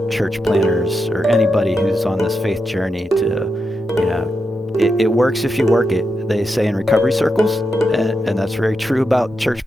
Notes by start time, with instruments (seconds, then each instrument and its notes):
Already playing: duduk A2, kalimba A#4
0.47 kalimba A4
0.55 kalimba G4
0.63 kalimba A4
1.24 kalimba D5
1.33 kalimba C#5
1.77 kalimba A#4
2.20 kalimba A4
3.10 duduk A2, kalimba G4
3.89 kalimba A#4
3.97 kalimba A4
4.75 kalimba G4
4.82 kalimba F4
5.60 kalimba A4
5.68 kalimba G4
6.88 kalimba C#5
6.96 kalimba A#4
7.39 kalimba A4
7.73 kalimba A#4
7.81 kalimba A4